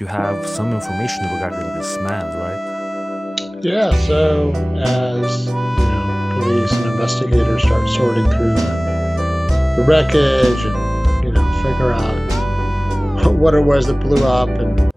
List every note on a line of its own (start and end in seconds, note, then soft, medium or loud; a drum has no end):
0.18 3.86 E3 soft
0.18 3.87 G3 medium
0.18 3.87 D4 medium
0.18 3.86 E4 soft
0.18 3.87 E4 medium
0.18 3.87 G4 soft
0.18 3.87 B4 soft
0.18 3.87 D5 soft
0.22 0.57 D5 medium
0.55 0.86 E5 medium
0.85 1.13 G5 medium
1.17 1.43 G5 medium
1.51 1.82 E5 medium
1.81 2.13 D5 medium
2.12 3.63 E5 medium
3.90 4.81 E2 medium
3.90 7.59 G3 medium
3.90 7.59 D4 medium
3.90 7.59 E4 medium
3.90 4.15 F#4 medium
3.90 4.15 G4 medium
3.90 7.59 B4 medium
3.90 4.15 B4 medium
3.90 4.15 D5 medium
3.90 kick medium
3.90 crash medium
4.23 4.46 F#4 medium
4.23 4.45 G4 medium
4.23 4.46 B4 medium
4.23 4.46 D5 medium
4.54 4.76 F#4 medium
4.54 4.76 G4 medium
4.54 4.77 B4 soft
4.54 4.76 E5 medium
4.54 closed hi-hat medium
4.84 5.74 B2 medium
4.84 5.07 F#4 medium
4.84 5.07 G4 medium
4.84 5.07 B4 medium
4.84 5.07 E5 medium
4.84 snare medium
4.84 closed hi-hat medium
5.16 5.39 F#4 soft
5.16 5.39 G4 soft
5.16 5.39 B4 soft
5.16 5.39 D5 medium
5.22 5.35 D5 medium
5.46 5.70 F#4 soft
5.46 5.70 G4 soft
5.46 5.69 B4 soft
5.46 5.69 D5 soft
5.46 closed hi-hat medium
5.52 6.38 B4 medium
5.77 6.68 G2 medium
5.77 6.00 F#4 soft
5.77 6.00 G4 soft
5.77 6.00 B4 soft
5.77 6.00 D5 medium
5.77 kick medium
5.77 snare soft
5.77 closed hi-hat medium
6.08 6.31 F#4 soft
6.08 6.32 G4 soft
6.08 6.31 B4 soft
6.08 6.32 D5 soft
6.39 6.63 F#4 medium
6.39 6.62 G4 soft
6.39 6.62 B4 soft
6.39 6.62 D5 medium
6.39 7.30 D5 medium
6.39 closed hi-hat medium
6.70 7.61 B2 medium
6.70 6.94 F#4 soft
6.70 6.93 G4 soft
6.70 6.93 B4 soft
6.70 6.94 E5 medium
6.70 snare loud
6.70 closed hi-hat medium
7.00 7.24 F#4 soft
7.00 7.24 G4 soft
7.00 7.24 B4 soft
7.00 7.24 E5 medium
7.32 7.55 F#4 soft
7.32 7.56 G4 soft
7.32 7.55 B4 soft
7.32 7.55 D5 medium
7.32 kick medium
7.32 closed hi-hat soft
7.37 7.63 D5 medium
7.63 8.54 A2 medium
7.63 11.32 G3 medium
7.63 11.33 C4 medium
7.63 7.86 E4 medium
7.63 11.32 E4 medium
7.63 7.86 G4 medium
7.63 11.32 A4 medium
7.63 7.86 B4 medium
7.63 7.86 C5 medium
7.63 8.07 C5 medium
7.63 kick loud
7.63 closed hi-hat medium
7.94 8.17 E4 soft
7.94 8.18 G4 soft
7.94 8.18 B4 soft
7.94 8.18 D5 medium
8.07 8.22 B4 medium
8.24 8.48 E4 soft
8.24 8.48 G4 soft
8.24 8.48 B4 soft
8.24 8.48 D5 medium
8.24 9.19 E5 medium
8.24 kick medium
8.24 closed hi-hat soft
8.55 9.46 E2 medium
8.55 8.79 E4 medium
8.55 8.79 G4 soft
8.55 8.79 B4 soft
8.55 8.79 D5 medium
8.55 snare medium
8.55 closed hi-hat medium
8.87 9.11 E4 medium
8.87 9.10 G4 soft
8.87 9.10 B4 soft
8.87 9.10 D5 medium
9.17 9.42 E4 soft
9.17 9.42 G4 soft
9.17 9.42 B4 soft
9.17 9.42 C5 medium
9.17 9.49 D5 medium
9.17 closed hi-hat soft
9.48 10.40 C2 medium
9.48 9.73 E4 medium
9.48 9.73 G4 soft
9.48 9.73 B4 soft
9.48 9.73 C5 medium
9.48 10.16 E5 medium
9.48 kick medium
9.48 snare soft
9.48 closed hi-hat medium
9.79 10.03 E4 soft
9.79 10.03 G4 soft
9.79 10.03 B4 soft
9.79 10.03 C5 medium
10.11 10.35 E4 soft
10.11 10.35 G4 soft
10.11 10.35 B4 soft
10.11 10.35 C5 medium
10.11 10.77 D5 medium
10.11 closed hi-hat medium
10.42 11.33 A1 medium
10.42 10.65 E4 medium
10.42 10.66 G4 soft
10.42 10.66 B4 soft
10.42 10.66 D5 medium
10.42 snare loud
10.42 closed hi-hat medium
10.74 10.97 E4 medium
10.74 10.97 G4 soft
10.74 10.97 B4 soft
10.74 11.06 C5 medium
10.74 10.97 D5 medium
11.04 11.29 E4 medium
11.04 11.28 G4 soft
11.04 11.29 B4 soft
11.04 11.29 C5 medium
11.04 11.20 C5 medium
11.04 kick medium
11.04 closed hi-hat medium
11.32 14.91 G3 medium
11.32 14.91 D4 medium
11.32 11.59 D4 medium
11.32 14.91 E4 medium
11.32 11.59 F#4 medium
11.32 11.59 G4 medium
11.32 14.91 B4 medium
11.32 11.59 B4 medium
11.32 kick medium
11.32 closed hi-hat medium
11.36 12.27 E1 medium
11.36 12.01 B4 medium
11.66 11.90 D4 medium
11.66 11.90 F#4 soft
11.66 11.90 G4 medium
11.66 11.90 B4 medium
11.97 12.21 D4 soft
11.97 12.21 F#4 soft
11.97 12.21 G4 soft
11.97 12.30 A4 medium
11.97 12.21 B4 medium
11.97 closed hi-hat medium
12.28 13.20 F#1 medium
12.28 12.52 D4 medium
12.28 12.52 F#4 soft
12.28 12.52 G4 soft
12.28 13.19 B4 medium
12.28 12.52 D5 medium
12.28 snare medium
12.28 closed hi-hat medium
12.58 12.83 D4 medium
12.58 12.82 F#4 soft
12.58 12.83 G4 soft
12.58 12.83 B4 medium
12.89 13.13 D4 soft
12.89 13.14 F#4 soft
12.89 13.13 G4 soft
12.89 13.13 B4 medium
12.89 closed hi-hat medium
13.20 14.13 G1 medium
13.20 13.44 D4 medium
13.20 13.45 F#4 medium
13.20 13.44 G4 medium
13.20 13.45 B4 medium
13.20 kick medium
13.20 closed hi-hat medium
13.52 13.76 D4 medium
13.52 13.76 F#4 medium
13.52 13.76 G4 medium
13.52 13.76 B4 medium
13.84 14.07 D4 medium
13.84 14.08 F#4 medium
13.84 14.08 G4 medium
13.84 14.08 D5 medium
13.84 closed hi-hat medium
14.15 14.91 A1 medium
14.15 14.38 D4 medium
14.15 14.38 F#4 medium
14.15 14.38 G4 medium
14.15 14.38 B4 medium
14.15 snare loud
14.15 closed hi-hat medium
14.47 14.70 D4 medium
14.47 14.70 F#4 medium
14.47 14.70 G4 medium
14.47 14.70 D5 medium
14.78 14.91 D4 medium
14.78 14.91 F#4 medium
14.78 14.91 G4 medium
14.78 14.91 B4 medium
14.78 kick medium
14.78 closed hi-hat medium